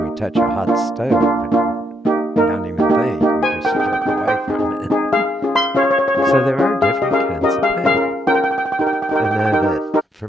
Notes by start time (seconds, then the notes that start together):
0.35 A#3 D4 F4
0.67 A#3 D4 F4
1.10 A#3 D4 F4
1.21 A#3 D4 F4
1.52 A#3 D4 F4
2.05 A#3 D#4 G4
2.36 A#3 D#4 A#4
2.78 A#3 D#4 G4
2.89 A#3 D#4 G4
3.21 A#3 D#4 G4
3.43 C5 G#5
3.65 A#4 G5
3.72 C4 D#4 G#4 G5
3.80 G5
3.86 G5
3.93 G5
4.02 G5
4.06 C4 D#4 G#4 G5
4.17 G5
4.28 C5 G5
4.48 C4 D#4 G#4
4.59 C4 D#4 G#4
4.90 C4 D#4 G#4
5.13 G#4 F5
5.42 C#4 F4 G#4
5.55 F5 C6
5.75 C#4 F4 G#4 C#5 F5
5.83 C#5
5.91 C#5
5.99 C#5
6.08 C#5
6.15 C#4 F4 C#5
6.19 G#4 C#5
6.27 C#4 F4 G#4
6.31 C#5
6.59 C#4 F4 G#4
6.82 G#4 F5
7.02 G4 D#5
7.11 C#4 F4 G#4 A#4 F5
7.41 C#4 F4 G4 A#4 D#5
7.63 G#4 F5
7.84 C#4 F4 G#4 A#4 F5
7.95 C#4 F4 A#4
8.27 C#4 F4 A#4 G5
8.35 G5
8.44 G5
8.51 G5
8.58 G5
8.66 G5
8.72 G5
8.79 D#4 G4 A#4 G5
8.87 G5
8.93 G5
9.02 G5
9.09 D#4 G4 A#4 G5
9.16 G5
9.25 G5
9.31 G5
9.39 G5
9.45 G5
9.52 D#4 G4 A#4 G5
9.62 D#4 G4 A#4
9.94 D#4 G4 A#4